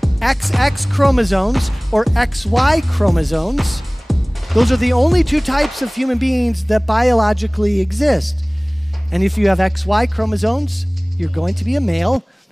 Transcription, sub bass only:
X:1
M:4/4
L:1/16
Q:"Swing 16ths" 1/4=118
K:Dm
V:1 name="Sub bass" clef=bass
G,,,2 z G,,2 z G,,2 G,,,2 z G,,,2 z G,,, z | E,,,2 z E,,2 z E,,2 E,,,2 z E,,,2 z E,,, z | E,,,2 z E,,2 z E,,2 E,,,2 z E,,, z4 | D,,16- |
D,,16 | F,,16 |]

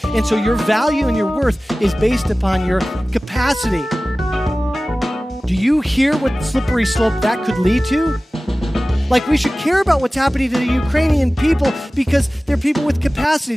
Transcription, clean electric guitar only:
X:1
M:4/4
L:1/16
Q:1/4=109
K:Bmix
V:1 name="Clean electric guitar"
z2 [CFAf] z [CFAd] z8 [CFAd] z [CFAd] | z2 [CFAf] z [CFAd] z8 z2 [CFAd] | z2 [CFAf] z [CFAd] z8 [CFAd] z [CFAd] | z2 [CFAf] z [CFAd] z8 z2 [CFAd] |
z2 [B,EGe] z [B,EGd] z8 [B,EGd] z [B,EGd] | z2 [=DFGf] z [DFGe] z8 z2 [DFGe] |]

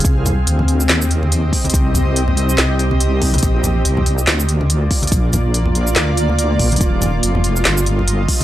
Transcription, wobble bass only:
X:1
M:4/4
L:1/8
Q:"Swing 16ths" 1/4=142
K:Cm
V:1 name="Wobble bass" clef=bass
C,,2 D,,2 E,,3 z | C,,4 C,,4 | B,,,2 C,,2 D,,3 z | B,,,4 D,,3 B,,, |
E,,,2 F,,,2 G,,,3 z |]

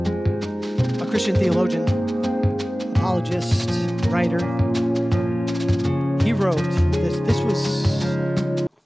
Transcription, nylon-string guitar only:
X:1
M:4/4
L:1/8
Q:"Swing 16ths" 1/4=83
K:Ab
V:1 name="Nylon-string guitar" clef=bass
A, E C B A, C C2 | B,, F F, B B,, D F,2 | D, E F, A D, A, F,2 |]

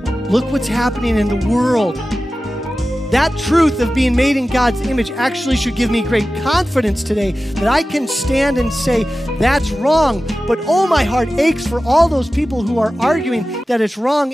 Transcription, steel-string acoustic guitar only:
X:1
M:4/4
L:1/16
Q:"Swing 16ths" 1/4=88
K:Ab
V:1 name="Steel-string acoustic guitar"
A,,2 C2 E4 C2 D E C2 E2 | A,,2 C2 E2 C4 C2 E4- | E2 C2 E2 C2 G,2 C2 E2 G,2 | =E,2 =B,2 ^D2 B,2 ^G,2 B,2 D2 G,2 |
z2 B,2 D2 B,4 B,2 D2 F,2 |]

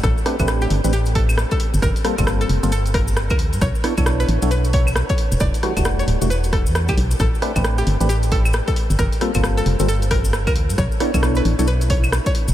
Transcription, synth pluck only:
X:1
M:4/4
L:1/16
Q:"Swing 16ths" 1/4=134
K:Bphr
V:1 name="Synth pluck"
A z4 G2 z G z A2 z A2 z | _B z4 A2 z A z B2 z B2 z | ^c z4 B2 z B z c2 z c2 z | d z4 ^c2 z B z A2 z G2 z |
A z4 G2 z G z A2 z A2 z | _B z4 A2 z A z B2 z B2 z | ^c z4 B2 z B z c2 z c2 z |]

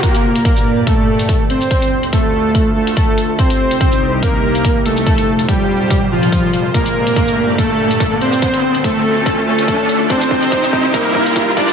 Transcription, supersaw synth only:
X:1
M:4/4
L:1/8
Q:"Swing 16ths" 1/4=143
K:Gm
V:1 name="Supersaw synth"
[B,B]4 [A,A]3 [Cc]- | [Cc]2 [A,A]3 [A,A]3 | [Cc]4 [B,B]3 [A,A]- | [A,A]2 [G,G]3 [F,F]3 |
[B,B]4 [A,A]3 [Cc]- | [Cc]2 [A,A]3 [A,A]3 | [Cc]4 [B,B]3 [Dd] |]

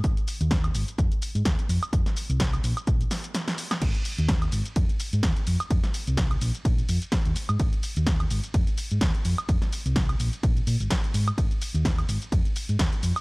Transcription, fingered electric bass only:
X:1
M:4/4
L:1/16
Q:"Swing 16ths" 1/4=127
K:Ab
V:1 name="Fingered electric bass" clef=bass
A,,, z2 E,,2 z A,,, z F,, z2 A,, E,, z F,, z | F,, z2 C,,2 z B,,, z B,,, z6 z | A,,, z2 E,,2 z A,,, z F,, z2 A,, E,, z F,, z | F,, z2 C,,2 z B,,, z B,,, z F,, z2 E,, z A,, |
A,,, z2 E,,2 z A,,, z F,, z2 A,, E,, z F,, z | F,, z2 C,,2 z B,,, z B,,, z B,, A,,, z2 A,, z | A,,, z2 E,,2 z A,,, z F,, z2 A,, E,, z F,, z |]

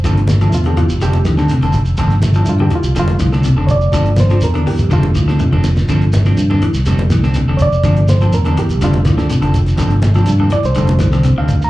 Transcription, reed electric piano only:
X:1
M:4/4
L:1/16
Q:1/4=123
K:Flyd
V:1 name="Reed electric piano"
c2 z2 [EF] G F2 G2 z6 | z4 [EF] G F2 F2 z4 [^cd]2- | [^cd]2 =c2 _B2 G2 F8- | F4 z8 z2 [^cd]2- |
[^cd]2 =c2 _B2 G2 [DF]8- | [DF]4 z2 d c6 f2 _b |]
V:2 name="Reed electric piano" clef=bass
[C,A,F]8 [D,G,A,]6 z2 | [C,F,A,]2 z6 [D,G,A,]8 | [C,F,A,]2 z6 [D,G,A,]8 | [C,F,A,]8 [D,G,A,]6 z2 |
[C,F,A,]6 z2 [D,G,A,]2 z6 | [C,F,A,]6 z2 [D,G,A,]2 z6 |]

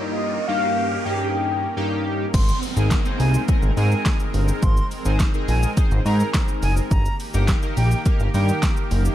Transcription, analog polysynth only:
X:1
M:4/4
L:1/16
Q:1/4=105
K:Ab
V:1 name="Analog polysynth"
[G,,B,EG]2 z [G,,B,EG]3 z [G,,B,EG]4 z [G,,B,EG]3 z | z3 [CEAB]2 [CEAc]3 [CEAB]2 [CEAB]6- | [CEAB] z2 [CEAc]2 [CEAB]3 [CEAc]2 [CEAB]6 | z3 [B,EGB]2 [B,EGB]3 [B,EGB]2 [B,EGB]6 |]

